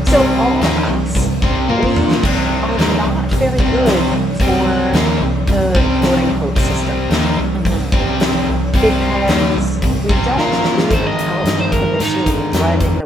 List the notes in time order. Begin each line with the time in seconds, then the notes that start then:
0.07 C2 C3 G3 C4, kick, open hi-hat
0.61 D#2 D#3 A#3 D#4, snare, open hi-hat
0.88 C2 C3 G3
1.15 C2 C3 G3, kick, open hi-hat
1.42 C2 C3 G3 C4, kick
1.69 A#2 A#3 F4 A#4, high tom
1.83 kick
1.96 mid tom
2.11 snare
2.23 C2 C3 G3 C4, kick, open hi-hat, crash
2.77 D#2 D#3 A#3 D#4, snare, open hi-hat
3.04 C2 C3 G3
3.31 C2 C3 G3, kick, open hi-hat
3.58 C2 C3 G3 C4, kick
3.86 snare, open hi-hat
4.12 C2 C3 G3
4.40 C2 C3 G3 C4, kick, open hi-hat
4.93 D#2 D#3 A#3 D#4, snare, open hi-hat
5.21 C2 C3 G3
5.47 C2 C3 G3, kick, open hi-hat
5.74 C2 C3 G3 C4, kick
6.02 snare, open hi-hat
6.29 C2 C3 G3
6.56 C2 C3 G3 C4, kick, open hi-hat
7.10 D#2 D#3 A#3 D#4, snare, open hi-hat
7.37 C2 C3 G3
7.65 C2 C3 G3, kick, open hi-hat
7.92 C2 C3 G3 C4, kick
8.20 snare, open hi-hat
8.48 C2 C3 G3
8.74 C2 C3 G3 C4, kick, open hi-hat
9.28 D#2 D#3 A#3 D#4, snare, open hi-hat
9.55 C2 C3 G3
9.82 C2 C3 G3, kick, open hi-hat
10.09 C2 C3 G3 C4, kick
10.36 A#2 A#3 F4 A#4, snare
10.52 snare
10.64 snare
10.78 snare
10.91 G#2 D#3 G#3 C5, kick, closed hi-hat
11.06 D#5
11.19 closed hi-hat
11.44 G2, snare, closed hi-hat
11.60 C5
11.72 A#4, kick, closed hi-hat
11.99 G#2 D#3 G#3 D#4, closed hi-hat
12.26 muted picked electric bass stroke, kick, closed hi-hat
12.53 F2, snare, closed hi-hat
12.80 kick, closed hi-hat